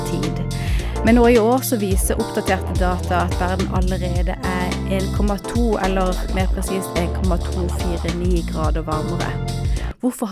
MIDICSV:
0, 0, Header, 1, 7, 480
1, 0, Start_track
1, 0, Tempo, 560748
1, 1638, Time_signature, 4, 2, 24, 8
1, 8486, End_track
2, 0, Start_track
2, 0, Title_t, "Ambient pad"
2, 0, Program_c, 0, 92
2, 0, Note_on_c, 0, 77, 81
2, 1636, Note_off_c, 0, 77, 0
2, 2520, Note_on_c, 0, 76, 72
2, 5478, Note_off_c, 0, 76, 0
2, 6365, Note_on_c, 0, 77, 74
2, 8486, Note_off_c, 0, 77, 0
2, 8486, End_track
3, 0, Start_track
3, 0, Title_t, "Clav"
3, 0, Program_c, 1, 7
3, 0, Note_on_c, 1, 58, 84
3, 0, Note_on_c, 1, 62, 78
3, 0, Note_on_c, 1, 65, 81
3, 0, Note_on_c, 1, 69, 93
3, 785, Note_off_c, 1, 58, 0
3, 785, Note_off_c, 1, 62, 0
3, 785, Note_off_c, 1, 65, 0
3, 785, Note_off_c, 1, 69, 0
3, 819, Note_on_c, 1, 58, 83
3, 819, Note_on_c, 1, 62, 74
3, 819, Note_on_c, 1, 65, 75
3, 819, Note_on_c, 1, 69, 90
3, 921, Note_off_c, 1, 58, 0
3, 921, Note_off_c, 1, 62, 0
3, 921, Note_off_c, 1, 65, 0
3, 921, Note_off_c, 1, 69, 0
3, 1877, Note_on_c, 1, 62, 89
3, 1877, Note_on_c, 1, 64, 83
3, 1877, Note_on_c, 1, 70, 102
3, 1878, Note_on_c, 1, 67, 83
3, 2814, Note_off_c, 1, 62, 0
3, 2814, Note_off_c, 1, 64, 0
3, 2814, Note_off_c, 1, 67, 0
3, 2814, Note_off_c, 1, 70, 0
3, 2834, Note_on_c, 1, 70, 109
3, 2835, Note_on_c, 1, 62, 98
3, 2835, Note_on_c, 1, 64, 89
3, 2835, Note_on_c, 1, 67, 87
3, 2980, Note_off_c, 1, 62, 0
3, 2980, Note_off_c, 1, 70, 0
3, 2981, Note_off_c, 1, 64, 0
3, 2981, Note_off_c, 1, 67, 0
3, 3796, Note_on_c, 1, 60, 84
3, 3796, Note_on_c, 1, 64, 79
3, 3796, Note_on_c, 1, 67, 79
3, 3796, Note_on_c, 1, 69, 94
3, 4625, Note_off_c, 1, 60, 0
3, 4625, Note_off_c, 1, 64, 0
3, 4625, Note_off_c, 1, 67, 0
3, 4625, Note_off_c, 1, 69, 0
3, 4658, Note_on_c, 1, 60, 83
3, 4658, Note_on_c, 1, 64, 75
3, 4658, Note_on_c, 1, 69, 89
3, 4659, Note_on_c, 1, 67, 76
3, 4760, Note_off_c, 1, 64, 0
3, 4760, Note_off_c, 1, 69, 0
3, 4761, Note_off_c, 1, 60, 0
3, 4761, Note_off_c, 1, 67, 0
3, 5715, Note_on_c, 1, 65, 99
3, 5716, Note_on_c, 1, 57, 87
3, 5716, Note_on_c, 1, 60, 82
3, 5716, Note_on_c, 1, 62, 79
3, 6653, Note_off_c, 1, 60, 0
3, 6653, Note_off_c, 1, 62, 0
3, 6653, Note_off_c, 1, 65, 0
3, 6654, Note_off_c, 1, 57, 0
3, 6675, Note_on_c, 1, 57, 97
3, 6675, Note_on_c, 1, 60, 90
3, 6676, Note_on_c, 1, 62, 91
3, 6676, Note_on_c, 1, 65, 108
3, 6821, Note_off_c, 1, 57, 0
3, 6821, Note_off_c, 1, 60, 0
3, 6821, Note_off_c, 1, 62, 0
3, 6821, Note_off_c, 1, 65, 0
3, 7635, Note_on_c, 1, 69, 99
3, 7636, Note_on_c, 1, 58, 85
3, 7636, Note_on_c, 1, 62, 78
3, 7636, Note_on_c, 1, 65, 78
3, 8464, Note_off_c, 1, 69, 0
3, 8465, Note_off_c, 1, 58, 0
3, 8465, Note_off_c, 1, 62, 0
3, 8465, Note_off_c, 1, 65, 0
3, 8486, End_track
4, 0, Start_track
4, 0, Title_t, "Ambient pad"
4, 0, Program_c, 2, 92
4, 0, Note_on_c, 2, 46, 73
4, 0, Note_on_c, 2, 50, 81
4, 0, Note_on_c, 2, 55, 74
4, 0, Note_on_c, 2, 65, 88
4, 1603, Note_off_c, 2, 50, 0
4, 1621, Note_off_c, 2, 65, 0
4, 1636, Note_on_c, 2, 48, 77
4, 1636, Note_on_c, 2, 64, 85
4, 3523, Note_off_c, 2, 46, 0
4, 3525, Note_off_c, 2, 55, 0
4, 3538, Note_off_c, 2, 48, 0
4, 3553, Note_on_c, 2, 53, 72
4, 3554, Note_on_c, 2, 48, 78
4, 3554, Note_on_c, 2, 57, 74
4, 5443, Note_off_c, 2, 64, 0
4, 5456, Note_off_c, 2, 53, 0
4, 5457, Note_off_c, 2, 48, 0
4, 5477, Note_on_c, 2, 46, 71
4, 5477, Note_on_c, 2, 50, 79
4, 5477, Note_on_c, 2, 65, 90
4, 7362, Note_off_c, 2, 57, 0
4, 7398, Note_on_c, 2, 55, 72
4, 8486, Note_off_c, 2, 46, 0
4, 8486, Note_off_c, 2, 50, 0
4, 8486, Note_off_c, 2, 55, 0
4, 8486, Note_off_c, 2, 65, 0
4, 8486, End_track
5, 0, Start_track
5, 0, Title_t, "Slap bass"
5, 0, Program_c, 3, 36
5, 0, Note_on_c, 3, 29, 98
5, 663, Note_off_c, 3, 29, 0
5, 3077, Note_on_c, 3, 36, 97
5, 3542, Note_off_c, 3, 36, 0
5, 3798, Note_on_c, 3, 36, 93
5, 4502, Note_off_c, 3, 36, 0
5, 6918, Note_on_c, 3, 34, 97
5, 7382, Note_off_c, 3, 34, 0
5, 7636, Note_on_c, 3, 29, 99
5, 8341, Note_off_c, 3, 29, 0
5, 8486, End_track
6, 0, Start_track
6, 0, Title_t, "Wobble bass"
6, 0, Program_c, 4, 39
6, 677, Note_on_c, 4, 34, 98
6, 902, Note_off_c, 4, 34, 0
6, 916, Note_on_c, 4, 34, 100
6, 1141, Note_off_c, 4, 34, 0
6, 1637, Note_on_c, 4, 36, 98
6, 1862, Note_off_c, 4, 36, 0
6, 2117, Note_on_c, 4, 40, 96
6, 2822, Note_off_c, 4, 40, 0
6, 2836, Note_on_c, 4, 40, 99
6, 3061, Note_off_c, 4, 40, 0
6, 4995, Note_on_c, 4, 29, 94
6, 5356, Note_off_c, 4, 29, 0
6, 5378, Note_on_c, 4, 33, 98
6, 5461, Note_off_c, 4, 33, 0
6, 5476, Note_on_c, 4, 34, 97
6, 5701, Note_off_c, 4, 34, 0
6, 5955, Note_on_c, 4, 38, 94
6, 6661, Note_off_c, 4, 38, 0
6, 6677, Note_on_c, 4, 38, 96
6, 6902, Note_off_c, 4, 38, 0
6, 8357, Note_on_c, 4, 34, 97
6, 8486, Note_off_c, 4, 34, 0
6, 8486, End_track
7, 0, Start_track
7, 0, Title_t, "Drums"
7, 100, Note_on_c, 9, 42, 38
7, 104, Note_on_c, 9, 54, 50
7, 185, Note_off_c, 9, 42, 0
7, 190, Note_off_c, 9, 54, 0
7, 191, Note_on_c, 9, 54, 37
7, 197, Note_on_c, 9, 38, 127
7, 197, Note_on_c, 9, 42, 85
7, 276, Note_off_c, 9, 54, 0
7, 283, Note_off_c, 9, 38, 0
7, 283, Note_off_c, 9, 42, 0
7, 434, Note_on_c, 9, 54, 98
7, 438, Note_on_c, 9, 42, 70
7, 520, Note_off_c, 9, 54, 0
7, 523, Note_off_c, 9, 42, 0
7, 577, Note_on_c, 9, 54, 52
7, 579, Note_on_c, 9, 36, 109
7, 662, Note_off_c, 9, 54, 0
7, 665, Note_off_c, 9, 36, 0
7, 676, Note_on_c, 9, 54, 39
7, 678, Note_on_c, 9, 42, 85
7, 761, Note_off_c, 9, 54, 0
7, 764, Note_off_c, 9, 42, 0
7, 820, Note_on_c, 9, 42, 69
7, 906, Note_off_c, 9, 42, 0
7, 916, Note_on_c, 9, 54, 97
7, 917, Note_on_c, 9, 36, 108
7, 919, Note_on_c, 9, 42, 72
7, 1002, Note_off_c, 9, 36, 0
7, 1002, Note_off_c, 9, 54, 0
7, 1004, Note_off_c, 9, 42, 0
7, 1060, Note_on_c, 9, 40, 55
7, 1060, Note_on_c, 9, 42, 39
7, 1065, Note_on_c, 9, 54, 57
7, 1145, Note_off_c, 9, 40, 0
7, 1145, Note_off_c, 9, 42, 0
7, 1147, Note_off_c, 9, 54, 0
7, 1147, Note_on_c, 9, 54, 41
7, 1158, Note_on_c, 9, 38, 125
7, 1158, Note_on_c, 9, 42, 85
7, 1233, Note_off_c, 9, 54, 0
7, 1244, Note_off_c, 9, 38, 0
7, 1244, Note_off_c, 9, 42, 0
7, 1300, Note_on_c, 9, 42, 53
7, 1349, Note_off_c, 9, 42, 0
7, 1349, Note_on_c, 9, 42, 69
7, 1392, Note_on_c, 9, 54, 98
7, 1396, Note_off_c, 9, 42, 0
7, 1396, Note_on_c, 9, 42, 71
7, 1478, Note_off_c, 9, 54, 0
7, 1482, Note_off_c, 9, 42, 0
7, 1537, Note_on_c, 9, 54, 50
7, 1539, Note_on_c, 9, 40, 37
7, 1622, Note_off_c, 9, 54, 0
7, 1625, Note_off_c, 9, 40, 0
7, 1637, Note_on_c, 9, 36, 127
7, 1638, Note_on_c, 9, 42, 80
7, 1638, Note_on_c, 9, 54, 41
7, 1722, Note_off_c, 9, 36, 0
7, 1723, Note_off_c, 9, 42, 0
7, 1724, Note_off_c, 9, 54, 0
7, 1881, Note_on_c, 9, 54, 104
7, 1966, Note_off_c, 9, 54, 0
7, 2012, Note_on_c, 9, 54, 57
7, 2098, Note_off_c, 9, 54, 0
7, 2117, Note_on_c, 9, 54, 42
7, 2118, Note_on_c, 9, 38, 127
7, 2118, Note_on_c, 9, 42, 87
7, 2203, Note_off_c, 9, 54, 0
7, 2204, Note_off_c, 9, 38, 0
7, 2204, Note_off_c, 9, 42, 0
7, 2356, Note_on_c, 9, 36, 114
7, 2358, Note_on_c, 9, 40, 39
7, 2358, Note_on_c, 9, 42, 68
7, 2361, Note_on_c, 9, 54, 103
7, 2442, Note_off_c, 9, 36, 0
7, 2444, Note_off_c, 9, 40, 0
7, 2444, Note_off_c, 9, 42, 0
7, 2446, Note_off_c, 9, 54, 0
7, 2494, Note_on_c, 9, 54, 53
7, 2580, Note_off_c, 9, 54, 0
7, 2597, Note_on_c, 9, 42, 82
7, 2599, Note_on_c, 9, 54, 39
7, 2683, Note_off_c, 9, 42, 0
7, 2685, Note_off_c, 9, 54, 0
7, 2739, Note_on_c, 9, 42, 68
7, 2824, Note_off_c, 9, 42, 0
7, 2836, Note_on_c, 9, 36, 66
7, 2837, Note_on_c, 9, 38, 66
7, 2837, Note_on_c, 9, 40, 38
7, 2837, Note_on_c, 9, 42, 72
7, 2843, Note_on_c, 9, 54, 107
7, 2922, Note_off_c, 9, 36, 0
7, 2923, Note_off_c, 9, 38, 0
7, 2923, Note_off_c, 9, 40, 0
7, 2923, Note_off_c, 9, 42, 0
7, 2929, Note_off_c, 9, 54, 0
7, 2981, Note_on_c, 9, 42, 38
7, 2982, Note_on_c, 9, 54, 58
7, 3066, Note_off_c, 9, 42, 0
7, 3067, Note_off_c, 9, 54, 0
7, 3073, Note_on_c, 9, 54, 40
7, 3077, Note_on_c, 9, 38, 123
7, 3077, Note_on_c, 9, 42, 82
7, 3159, Note_off_c, 9, 54, 0
7, 3163, Note_off_c, 9, 38, 0
7, 3163, Note_off_c, 9, 42, 0
7, 3218, Note_on_c, 9, 36, 112
7, 3269, Note_on_c, 9, 42, 68
7, 3304, Note_off_c, 9, 36, 0
7, 3315, Note_on_c, 9, 54, 88
7, 3319, Note_off_c, 9, 42, 0
7, 3319, Note_on_c, 9, 42, 69
7, 3401, Note_off_c, 9, 54, 0
7, 3405, Note_off_c, 9, 42, 0
7, 3460, Note_on_c, 9, 54, 54
7, 3546, Note_off_c, 9, 54, 0
7, 3556, Note_on_c, 9, 36, 124
7, 3558, Note_on_c, 9, 54, 45
7, 3559, Note_on_c, 9, 42, 80
7, 3642, Note_off_c, 9, 36, 0
7, 3643, Note_off_c, 9, 54, 0
7, 3644, Note_off_c, 9, 42, 0
7, 3795, Note_on_c, 9, 54, 92
7, 3880, Note_off_c, 9, 54, 0
7, 3940, Note_on_c, 9, 42, 37
7, 3943, Note_on_c, 9, 54, 54
7, 4025, Note_off_c, 9, 42, 0
7, 4028, Note_off_c, 9, 54, 0
7, 4035, Note_on_c, 9, 54, 42
7, 4037, Note_on_c, 9, 38, 127
7, 4037, Note_on_c, 9, 42, 83
7, 4121, Note_off_c, 9, 54, 0
7, 4122, Note_off_c, 9, 38, 0
7, 4122, Note_off_c, 9, 42, 0
7, 4275, Note_on_c, 9, 54, 92
7, 4278, Note_on_c, 9, 42, 64
7, 4361, Note_off_c, 9, 54, 0
7, 4363, Note_off_c, 9, 42, 0
7, 4418, Note_on_c, 9, 36, 110
7, 4419, Note_on_c, 9, 54, 55
7, 4504, Note_off_c, 9, 36, 0
7, 4505, Note_off_c, 9, 54, 0
7, 4516, Note_on_c, 9, 54, 43
7, 4518, Note_on_c, 9, 42, 78
7, 4602, Note_off_c, 9, 54, 0
7, 4603, Note_off_c, 9, 42, 0
7, 4660, Note_on_c, 9, 42, 65
7, 4746, Note_off_c, 9, 42, 0
7, 4751, Note_on_c, 9, 54, 102
7, 4756, Note_on_c, 9, 36, 112
7, 4759, Note_on_c, 9, 42, 67
7, 4837, Note_off_c, 9, 54, 0
7, 4841, Note_off_c, 9, 36, 0
7, 4844, Note_off_c, 9, 42, 0
7, 4901, Note_on_c, 9, 40, 50
7, 4901, Note_on_c, 9, 42, 16
7, 4902, Note_on_c, 9, 54, 52
7, 4965, Note_off_c, 9, 42, 0
7, 4965, Note_on_c, 9, 42, 22
7, 4987, Note_off_c, 9, 40, 0
7, 4987, Note_off_c, 9, 54, 0
7, 4995, Note_on_c, 9, 54, 41
7, 4997, Note_off_c, 9, 42, 0
7, 4997, Note_on_c, 9, 38, 120
7, 4997, Note_on_c, 9, 42, 78
7, 5046, Note_off_c, 9, 42, 0
7, 5046, Note_on_c, 9, 42, 29
7, 5080, Note_off_c, 9, 54, 0
7, 5083, Note_off_c, 9, 38, 0
7, 5132, Note_off_c, 9, 42, 0
7, 5142, Note_on_c, 9, 42, 50
7, 5189, Note_off_c, 9, 42, 0
7, 5189, Note_on_c, 9, 42, 67
7, 5239, Note_off_c, 9, 42, 0
7, 5239, Note_on_c, 9, 42, 66
7, 5241, Note_on_c, 9, 54, 99
7, 5325, Note_off_c, 9, 42, 0
7, 5327, Note_off_c, 9, 54, 0
7, 5378, Note_on_c, 9, 54, 54
7, 5382, Note_on_c, 9, 40, 36
7, 5464, Note_off_c, 9, 54, 0
7, 5467, Note_off_c, 9, 40, 0
7, 5477, Note_on_c, 9, 36, 122
7, 5478, Note_on_c, 9, 42, 74
7, 5481, Note_on_c, 9, 54, 38
7, 5562, Note_off_c, 9, 36, 0
7, 5564, Note_off_c, 9, 42, 0
7, 5566, Note_off_c, 9, 54, 0
7, 5706, Note_on_c, 9, 54, 92
7, 5792, Note_off_c, 9, 54, 0
7, 5854, Note_on_c, 9, 54, 57
7, 5940, Note_off_c, 9, 54, 0
7, 5952, Note_on_c, 9, 54, 39
7, 5958, Note_on_c, 9, 38, 123
7, 5958, Note_on_c, 9, 42, 78
7, 6037, Note_off_c, 9, 54, 0
7, 6044, Note_off_c, 9, 38, 0
7, 6044, Note_off_c, 9, 42, 0
7, 6197, Note_on_c, 9, 36, 108
7, 6199, Note_on_c, 9, 42, 65
7, 6199, Note_on_c, 9, 54, 103
7, 6283, Note_off_c, 9, 36, 0
7, 6285, Note_off_c, 9, 42, 0
7, 6285, Note_off_c, 9, 54, 0
7, 6339, Note_on_c, 9, 54, 55
7, 6424, Note_off_c, 9, 54, 0
7, 6433, Note_on_c, 9, 54, 40
7, 6440, Note_on_c, 9, 42, 77
7, 6519, Note_off_c, 9, 54, 0
7, 6525, Note_off_c, 9, 42, 0
7, 6583, Note_on_c, 9, 42, 63
7, 6668, Note_off_c, 9, 42, 0
7, 6669, Note_on_c, 9, 54, 99
7, 6677, Note_on_c, 9, 36, 61
7, 6681, Note_on_c, 9, 38, 63
7, 6681, Note_on_c, 9, 40, 37
7, 6681, Note_on_c, 9, 42, 66
7, 6755, Note_off_c, 9, 54, 0
7, 6763, Note_off_c, 9, 36, 0
7, 6767, Note_off_c, 9, 38, 0
7, 6767, Note_off_c, 9, 40, 0
7, 6767, Note_off_c, 9, 42, 0
7, 6820, Note_on_c, 9, 54, 52
7, 6823, Note_on_c, 9, 42, 36
7, 6906, Note_off_c, 9, 54, 0
7, 6909, Note_off_c, 9, 42, 0
7, 6917, Note_on_c, 9, 54, 40
7, 6920, Note_on_c, 9, 38, 119
7, 6920, Note_on_c, 9, 42, 74
7, 7002, Note_off_c, 9, 54, 0
7, 7006, Note_off_c, 9, 38, 0
7, 7006, Note_off_c, 9, 42, 0
7, 7059, Note_on_c, 9, 36, 107
7, 7062, Note_on_c, 9, 42, 49
7, 7110, Note_off_c, 9, 42, 0
7, 7110, Note_on_c, 9, 42, 64
7, 7145, Note_off_c, 9, 36, 0
7, 7159, Note_off_c, 9, 42, 0
7, 7159, Note_on_c, 9, 42, 64
7, 7159, Note_on_c, 9, 54, 86
7, 7245, Note_off_c, 9, 42, 0
7, 7245, Note_off_c, 9, 54, 0
7, 7299, Note_on_c, 9, 54, 55
7, 7384, Note_off_c, 9, 54, 0
7, 7392, Note_on_c, 9, 54, 38
7, 7397, Note_on_c, 9, 36, 116
7, 7399, Note_on_c, 9, 42, 78
7, 7478, Note_off_c, 9, 54, 0
7, 7483, Note_off_c, 9, 36, 0
7, 7485, Note_off_c, 9, 42, 0
7, 7632, Note_on_c, 9, 54, 84
7, 7718, Note_off_c, 9, 54, 0
7, 7773, Note_on_c, 9, 54, 48
7, 7781, Note_on_c, 9, 42, 35
7, 7859, Note_off_c, 9, 54, 0
7, 7866, Note_off_c, 9, 42, 0
7, 7878, Note_on_c, 9, 38, 121
7, 7878, Note_on_c, 9, 42, 79
7, 7878, Note_on_c, 9, 54, 37
7, 7963, Note_off_c, 9, 38, 0
7, 7963, Note_off_c, 9, 42, 0
7, 7964, Note_off_c, 9, 54, 0
7, 8113, Note_on_c, 9, 54, 82
7, 8119, Note_on_c, 9, 40, 39
7, 8119, Note_on_c, 9, 42, 64
7, 8199, Note_off_c, 9, 54, 0
7, 8204, Note_off_c, 9, 40, 0
7, 8204, Note_off_c, 9, 42, 0
7, 8258, Note_on_c, 9, 36, 98
7, 8262, Note_on_c, 9, 54, 52
7, 8344, Note_off_c, 9, 36, 0
7, 8348, Note_off_c, 9, 54, 0
7, 8357, Note_on_c, 9, 54, 40
7, 8358, Note_on_c, 9, 42, 77
7, 8442, Note_off_c, 9, 54, 0
7, 8444, Note_off_c, 9, 42, 0
7, 8486, End_track
0, 0, End_of_file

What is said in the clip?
tid. Men nå i år så viser oppdaterte data at verden allerede er 1,2, eller mer presist 1,249 grader varmere. Hvorfor